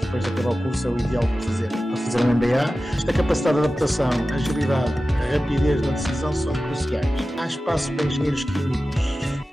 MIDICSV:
0, 0, Header, 1, 7, 480
1, 0, Start_track
1, 0, Key_signature, 3, "minor"
1, 0, Tempo, 967742
1, 1565, Time_signature, 4, 2, 24, 8
1, 4678, End_track
2, 0, Start_track
2, 0, Title_t, "Analog synth pad"
2, 0, Program_c, 0, 89
2, 0, Note_on_c, 0, 57, 80
2, 0, Note_on_c, 0, 80, 70
2, 0, Note_on_c, 0, 88, 87
2, 1545, Note_off_c, 0, 88, 0
2, 1546, Note_off_c, 0, 57, 0
2, 1546, Note_off_c, 0, 80, 0
2, 1566, Note_on_c, 0, 78, 77
2, 1566, Note_on_c, 0, 81, 94
2, 3466, Note_off_c, 0, 78, 0
2, 3467, Note_off_c, 0, 81, 0
2, 3486, Note_on_c, 0, 83, 74
2, 3487, Note_on_c, 0, 88, 90
2, 4678, Note_off_c, 0, 83, 0
2, 4678, Note_off_c, 0, 88, 0
2, 4678, End_track
3, 0, Start_track
3, 0, Title_t, "Clean electric guitar"
3, 0, Program_c, 1, 27
3, 601, Note_on_c, 1, 57, 87
3, 604, Note_on_c, 1, 64, 81
3, 604, Note_on_c, 1, 66, 79
3, 607, Note_on_c, 1, 68, 100
3, 786, Note_off_c, 1, 57, 0
3, 787, Note_off_c, 1, 64, 0
3, 788, Note_off_c, 1, 66, 0
3, 790, Note_off_c, 1, 68, 0
3, 967, Note_on_c, 1, 57, 89
3, 970, Note_on_c, 1, 64, 80
3, 972, Note_on_c, 1, 66, 80
3, 974, Note_on_c, 1, 68, 96
3, 1146, Note_off_c, 1, 57, 0
3, 1148, Note_off_c, 1, 64, 0
3, 1149, Note_off_c, 1, 66, 0
3, 1150, Note_off_c, 1, 68, 0
3, 1321, Note_on_c, 1, 57, 89
3, 1324, Note_on_c, 1, 64, 77
3, 1325, Note_on_c, 1, 66, 80
3, 1328, Note_on_c, 1, 68, 100
3, 1450, Note_off_c, 1, 57, 0
3, 1451, Note_off_c, 1, 64, 0
3, 1452, Note_off_c, 1, 66, 0
3, 1453, Note_off_c, 1, 68, 0
3, 1561, Note_on_c, 1, 61, 106
3, 1563, Note_on_c, 1, 62, 101
3, 1565, Note_on_c, 1, 66, 100
3, 1568, Note_on_c, 1, 69, 127
3, 1746, Note_off_c, 1, 61, 0
3, 1747, Note_off_c, 1, 62, 0
3, 1749, Note_off_c, 1, 66, 0
3, 1750, Note_off_c, 1, 69, 0
3, 2521, Note_on_c, 1, 61, 92
3, 2523, Note_on_c, 1, 62, 86
3, 2526, Note_on_c, 1, 66, 88
3, 2528, Note_on_c, 1, 69, 99
3, 2707, Note_off_c, 1, 61, 0
3, 2708, Note_off_c, 1, 62, 0
3, 2709, Note_off_c, 1, 66, 0
3, 2710, Note_off_c, 1, 69, 0
3, 2889, Note_on_c, 1, 61, 90
3, 2891, Note_on_c, 1, 62, 78
3, 2893, Note_on_c, 1, 66, 80
3, 2896, Note_on_c, 1, 69, 97
3, 3067, Note_off_c, 1, 61, 0
3, 3068, Note_off_c, 1, 62, 0
3, 3069, Note_off_c, 1, 66, 0
3, 3071, Note_off_c, 1, 69, 0
3, 3243, Note_on_c, 1, 61, 88
3, 3245, Note_on_c, 1, 62, 78
3, 3249, Note_on_c, 1, 66, 80
3, 3250, Note_on_c, 1, 69, 104
3, 3371, Note_off_c, 1, 61, 0
3, 3372, Note_off_c, 1, 62, 0
3, 3373, Note_off_c, 1, 66, 0
3, 3374, Note_off_c, 1, 69, 0
3, 3483, Note_on_c, 1, 59, 109
3, 3485, Note_on_c, 1, 61, 102
3, 3487, Note_on_c, 1, 64, 102
3, 3490, Note_on_c, 1, 68, 125
3, 3667, Note_off_c, 1, 59, 0
3, 3668, Note_off_c, 1, 61, 0
3, 3670, Note_off_c, 1, 64, 0
3, 3671, Note_off_c, 1, 68, 0
3, 4443, Note_on_c, 1, 59, 90
3, 4444, Note_on_c, 1, 61, 84
3, 4448, Note_on_c, 1, 64, 85
3, 4450, Note_on_c, 1, 68, 105
3, 4627, Note_off_c, 1, 59, 0
3, 4628, Note_off_c, 1, 61, 0
3, 4629, Note_off_c, 1, 64, 0
3, 4631, Note_off_c, 1, 68, 0
3, 4678, End_track
4, 0, Start_track
4, 0, Title_t, "FM electric piano"
4, 0, Program_c, 2, 5
4, 0, Control_c, 2, 64, 127
4, 0, Note_on_c, 2, 57, 79
4, 0, Note_on_c, 2, 61, 74
4, 0, Note_on_c, 2, 64, 72
4, 0, Note_on_c, 2, 80, 89
4, 813, Note_off_c, 2, 57, 0
4, 816, Note_off_c, 2, 61, 0
4, 818, Note_off_c, 2, 64, 0
4, 821, Note_off_c, 2, 80, 0
4, 841, Note_on_c, 2, 57, 80
4, 843, Note_on_c, 2, 61, 69
4, 845, Note_on_c, 2, 64, 73
4, 848, Note_on_c, 2, 80, 82
4, 1056, Note_off_c, 2, 57, 0
4, 1057, Note_off_c, 2, 61, 0
4, 1058, Note_off_c, 2, 64, 0
4, 1059, Note_off_c, 2, 80, 0
4, 1080, Note_on_c, 2, 57, 81
4, 1083, Note_on_c, 2, 61, 75
4, 1085, Note_on_c, 2, 64, 71
4, 1088, Note_on_c, 2, 80, 87
4, 1536, Note_off_c, 2, 57, 0
4, 1537, Note_off_c, 2, 61, 0
4, 1538, Note_off_c, 2, 64, 0
4, 1540, Note_off_c, 2, 80, 0
4, 1557, Note_on_c, 2, 57, 92
4, 1562, Note_on_c, 2, 73, 84
4, 1567, Note_on_c, 2, 64, 85
4, 1571, Note_on_c, 2, 66, 102
4, 1572, Control_c, 2, 64, 0
4, 1646, Control_c, 2, 64, 127
4, 2734, Note_off_c, 2, 57, 0
4, 2736, Note_off_c, 2, 73, 0
4, 2739, Note_off_c, 2, 64, 0
4, 2741, Note_off_c, 2, 66, 0
4, 2758, Note_on_c, 2, 57, 91
4, 2763, Note_on_c, 2, 73, 86
4, 2768, Note_on_c, 2, 64, 82
4, 2773, Note_on_c, 2, 66, 103
4, 3455, Note_off_c, 2, 57, 0
4, 3457, Note_off_c, 2, 73, 0
4, 3460, Note_off_c, 2, 64, 0
4, 3462, Note_off_c, 2, 66, 0
4, 3479, Note_on_c, 2, 59, 81
4, 3484, Note_on_c, 2, 61, 72
4, 3489, Note_on_c, 2, 64, 73
4, 3491, Control_c, 2, 64, 0
4, 3494, Note_on_c, 2, 68, 90
4, 3575, Control_c, 2, 64, 127
4, 4655, Note_off_c, 2, 59, 0
4, 4657, Note_off_c, 2, 61, 0
4, 4660, Note_off_c, 2, 64, 0
4, 4662, Note_off_c, 2, 68, 0
4, 4678, End_track
5, 0, Start_track
5, 0, Title_t, "Slap bass"
5, 0, Program_c, 3, 36
5, 12, Note_on_c, 3, 42, 108
5, 320, Note_off_c, 3, 42, 0
5, 365, Note_on_c, 3, 35, 93
5, 460, Note_off_c, 3, 35, 0
5, 490, Note_on_c, 3, 30, 92
5, 576, Note_off_c, 3, 30, 0
5, 730, Note_on_c, 3, 42, 83
5, 816, Note_off_c, 3, 42, 0
5, 1451, Note_on_c, 3, 30, 92
5, 1536, Note_off_c, 3, 30, 0
5, 1564, Note_on_c, 3, 38, 101
5, 1660, Note_off_c, 3, 38, 0
5, 1932, Note_on_c, 3, 33, 103
5, 2240, Note_off_c, 3, 33, 0
5, 2286, Note_on_c, 3, 42, 92
5, 2380, Note_off_c, 3, 42, 0
5, 2412, Note_on_c, 3, 38, 88
5, 2588, Note_off_c, 3, 38, 0
5, 2652, Note_on_c, 3, 33, 84
5, 2737, Note_off_c, 3, 33, 0
5, 2766, Note_on_c, 3, 38, 86
5, 2949, Note_off_c, 3, 38, 0
5, 3007, Note_on_c, 3, 38, 102
5, 3247, Note_off_c, 3, 38, 0
5, 3247, Note_on_c, 3, 47, 101
5, 3341, Note_off_c, 3, 47, 0
5, 3373, Note_on_c, 3, 38, 91
5, 3458, Note_off_c, 3, 38, 0
5, 3852, Note_on_c, 3, 49, 109
5, 4160, Note_off_c, 3, 49, 0
5, 4206, Note_on_c, 3, 42, 94
5, 4301, Note_off_c, 3, 42, 0
5, 4333, Note_on_c, 3, 37, 88
5, 4418, Note_off_c, 3, 37, 0
5, 4573, Note_on_c, 3, 49, 80
5, 4657, Note_off_c, 3, 49, 0
5, 4678, End_track
6, 0, Start_track
6, 0, Title_t, "Muted clean electric guitar strokes"
6, 8, Note_on_c, 9, 29, 33
6, 58, Note_off_c, 9, 29, 0
6, 362, Note_on_c, 9, 29, 33
6, 411, Note_off_c, 9, 29, 0
6, 1928, Note_on_c, 9, 29, 34
6, 1978, Note_off_c, 9, 29, 0
6, 2282, Note_on_c, 9, 29, 33
6, 2331, Note_off_c, 9, 29, 0
6, 3851, Note_on_c, 9, 29, 34
6, 3901, Note_off_c, 9, 29, 0
6, 4203, Note_on_c, 9, 29, 32
6, 4253, Note_off_c, 9, 29, 0
6, 4678, End_track
7, 0, Start_track
7, 0, Title_t, "Drums"
7, 11, Note_on_c, 9, 42, 54
7, 11, Note_on_c, 9, 54, 54
7, 61, Note_off_c, 9, 42, 0
7, 61, Note_off_c, 9, 54, 0
7, 125, Note_on_c, 9, 39, 127
7, 125, Note_on_c, 9, 42, 85
7, 125, Note_on_c, 9, 54, 47
7, 174, Note_off_c, 9, 39, 0
7, 174, Note_off_c, 9, 42, 0
7, 174, Note_off_c, 9, 54, 0
7, 251, Note_on_c, 9, 42, 41
7, 251, Note_on_c, 9, 54, 28
7, 301, Note_off_c, 9, 42, 0
7, 301, Note_off_c, 9, 54, 0
7, 365, Note_on_c, 9, 42, 86
7, 415, Note_off_c, 9, 42, 0
7, 491, Note_on_c, 9, 42, 55
7, 491, Note_on_c, 9, 54, 57
7, 540, Note_off_c, 9, 42, 0
7, 540, Note_off_c, 9, 54, 0
7, 604, Note_on_c, 9, 36, 119
7, 604, Note_on_c, 9, 42, 79
7, 604, Note_on_c, 9, 54, 46
7, 654, Note_off_c, 9, 36, 0
7, 654, Note_off_c, 9, 42, 0
7, 654, Note_off_c, 9, 54, 0
7, 731, Note_on_c, 9, 42, 38
7, 731, Note_on_c, 9, 54, 29
7, 780, Note_off_c, 9, 42, 0
7, 780, Note_off_c, 9, 54, 0
7, 844, Note_on_c, 9, 42, 86
7, 894, Note_off_c, 9, 42, 0
7, 971, Note_on_c, 9, 42, 55
7, 971, Note_on_c, 9, 54, 60
7, 1021, Note_off_c, 9, 42, 0
7, 1021, Note_off_c, 9, 54, 0
7, 1085, Note_on_c, 9, 39, 125
7, 1085, Note_on_c, 9, 42, 85
7, 1085, Note_on_c, 9, 54, 49
7, 1135, Note_off_c, 9, 39, 0
7, 1135, Note_off_c, 9, 42, 0
7, 1135, Note_off_c, 9, 54, 0
7, 1211, Note_on_c, 9, 42, 37
7, 1211, Note_on_c, 9, 54, 28
7, 1261, Note_off_c, 9, 42, 0
7, 1261, Note_off_c, 9, 54, 0
7, 1324, Note_on_c, 9, 42, 87
7, 1374, Note_off_c, 9, 42, 0
7, 1451, Note_on_c, 9, 42, 53
7, 1451, Note_on_c, 9, 54, 55
7, 1501, Note_off_c, 9, 42, 0
7, 1501, Note_off_c, 9, 54, 0
7, 1565, Note_on_c, 9, 36, 124
7, 1565, Note_on_c, 9, 42, 80
7, 1565, Note_on_c, 9, 54, 46
7, 1614, Note_off_c, 9, 36, 0
7, 1615, Note_off_c, 9, 42, 0
7, 1615, Note_off_c, 9, 54, 0
7, 1692, Note_on_c, 9, 54, 27
7, 1741, Note_off_c, 9, 54, 0
7, 1805, Note_on_c, 9, 42, 81
7, 1854, Note_off_c, 9, 42, 0
7, 1932, Note_on_c, 9, 42, 54
7, 1932, Note_on_c, 9, 54, 52
7, 1982, Note_off_c, 9, 42, 0
7, 1982, Note_off_c, 9, 54, 0
7, 2045, Note_on_c, 9, 39, 125
7, 2045, Note_on_c, 9, 42, 83
7, 2045, Note_on_c, 9, 54, 46
7, 2095, Note_off_c, 9, 39, 0
7, 2095, Note_off_c, 9, 42, 0
7, 2095, Note_off_c, 9, 54, 0
7, 2173, Note_on_c, 9, 42, 38
7, 2173, Note_on_c, 9, 54, 29
7, 2222, Note_off_c, 9, 42, 0
7, 2222, Note_off_c, 9, 54, 0
7, 2286, Note_on_c, 9, 42, 80
7, 2336, Note_off_c, 9, 42, 0
7, 2413, Note_on_c, 9, 42, 54
7, 2413, Note_on_c, 9, 54, 53
7, 2462, Note_off_c, 9, 42, 0
7, 2462, Note_off_c, 9, 54, 0
7, 2526, Note_on_c, 9, 36, 120
7, 2527, Note_on_c, 9, 42, 81
7, 2527, Note_on_c, 9, 54, 43
7, 2575, Note_off_c, 9, 36, 0
7, 2577, Note_off_c, 9, 42, 0
7, 2577, Note_off_c, 9, 54, 0
7, 2654, Note_on_c, 9, 42, 39
7, 2654, Note_on_c, 9, 54, 25
7, 2704, Note_off_c, 9, 42, 0
7, 2704, Note_off_c, 9, 54, 0
7, 2766, Note_on_c, 9, 36, 106
7, 2767, Note_on_c, 9, 42, 79
7, 2815, Note_off_c, 9, 36, 0
7, 2817, Note_off_c, 9, 42, 0
7, 2894, Note_on_c, 9, 42, 55
7, 2894, Note_on_c, 9, 54, 55
7, 2943, Note_off_c, 9, 42, 0
7, 2943, Note_off_c, 9, 54, 0
7, 3006, Note_on_c, 9, 39, 127
7, 3006, Note_on_c, 9, 42, 82
7, 3006, Note_on_c, 9, 54, 47
7, 3056, Note_off_c, 9, 39, 0
7, 3056, Note_off_c, 9, 42, 0
7, 3056, Note_off_c, 9, 54, 0
7, 3134, Note_on_c, 9, 42, 39
7, 3134, Note_on_c, 9, 54, 26
7, 3184, Note_off_c, 9, 42, 0
7, 3184, Note_off_c, 9, 54, 0
7, 3247, Note_on_c, 9, 42, 85
7, 3297, Note_off_c, 9, 42, 0
7, 3373, Note_on_c, 9, 42, 52
7, 3373, Note_on_c, 9, 54, 52
7, 3423, Note_off_c, 9, 42, 0
7, 3423, Note_off_c, 9, 54, 0
7, 3486, Note_on_c, 9, 36, 123
7, 3487, Note_on_c, 9, 42, 78
7, 3487, Note_on_c, 9, 54, 45
7, 3536, Note_off_c, 9, 36, 0
7, 3537, Note_off_c, 9, 42, 0
7, 3537, Note_off_c, 9, 54, 0
7, 3614, Note_on_c, 9, 42, 37
7, 3614, Note_on_c, 9, 54, 26
7, 3664, Note_off_c, 9, 42, 0
7, 3664, Note_off_c, 9, 54, 0
7, 3727, Note_on_c, 9, 42, 80
7, 3777, Note_off_c, 9, 42, 0
7, 3854, Note_on_c, 9, 42, 51
7, 3854, Note_on_c, 9, 54, 51
7, 3903, Note_off_c, 9, 42, 0
7, 3903, Note_off_c, 9, 54, 0
7, 3966, Note_on_c, 9, 39, 127
7, 3966, Note_on_c, 9, 42, 81
7, 3966, Note_on_c, 9, 54, 43
7, 4016, Note_off_c, 9, 39, 0
7, 4016, Note_off_c, 9, 42, 0
7, 4016, Note_off_c, 9, 54, 0
7, 4093, Note_on_c, 9, 42, 37
7, 4093, Note_on_c, 9, 54, 28
7, 4142, Note_off_c, 9, 42, 0
7, 4142, Note_off_c, 9, 54, 0
7, 4205, Note_on_c, 9, 42, 78
7, 4255, Note_off_c, 9, 42, 0
7, 4332, Note_on_c, 9, 42, 53
7, 4332, Note_on_c, 9, 54, 52
7, 4382, Note_off_c, 9, 42, 0
7, 4382, Note_off_c, 9, 54, 0
7, 4446, Note_on_c, 9, 36, 119
7, 4446, Note_on_c, 9, 42, 73
7, 4446, Note_on_c, 9, 54, 41
7, 4495, Note_off_c, 9, 42, 0
7, 4495, Note_off_c, 9, 54, 0
7, 4496, Note_off_c, 9, 36, 0
7, 4572, Note_on_c, 9, 42, 37
7, 4572, Note_on_c, 9, 54, 26
7, 4621, Note_off_c, 9, 42, 0
7, 4621, Note_off_c, 9, 54, 0
7, 4678, End_track
0, 0, End_of_file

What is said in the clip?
depois de acabar o curso é o ideal para fazer, para fazer um MBA. Esta capacidade de adaptação, agilidade, rapidez na decisão são cruciais. Há espaço para engenheiros químicos